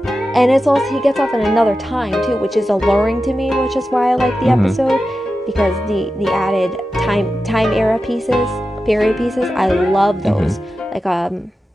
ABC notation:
X:1
M:4/4
L:1/8
Q:"Swing" 1/4=87
K:Ab
V:1 name="Ukulele"
[GB]2 [Ac] [GB] [EA]2 [ce]2 | [Bd]2 [Ac]2 [_FB]2 [Bd]2 | [Be]2 [Bd]2 [Be]2 [GB]2 | [Ac]2 [CF] [CE] [FA]3 z |]
V:2 name="Ukulele"
[EGc]2 [EAc] [Ec] [EAc]2 [EGAc] [EAc] | [_FABd]2 [FAB] [FA] [FABd]2 [FABd] [FAd] | [EGBd]2 [EGBd] [EGd] [EGBd]2 [EGBd] [EGd] | [EFAc]2 [EFAc] [EFc] [EFAc]2 [EFAc] [EFc] |]
V:3 name="Vibraphone"
G2 A G E2 c2 | B2 A2 _F2 B2 | B2 B2 B2 G2 | A2 C C F3 z |]
V:4 name="Upright bass" clef=bass
A,,4 E,,4 | D,,4 A,,,4 | E,,4 B,,,4 | A,,,4 E,,4 |]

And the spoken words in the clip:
And it's also he gets off in another time too, which is alluring to me, which is why I like the Mm-hmm. episode because the the added time time era pieces, period pieces, I love those. Like um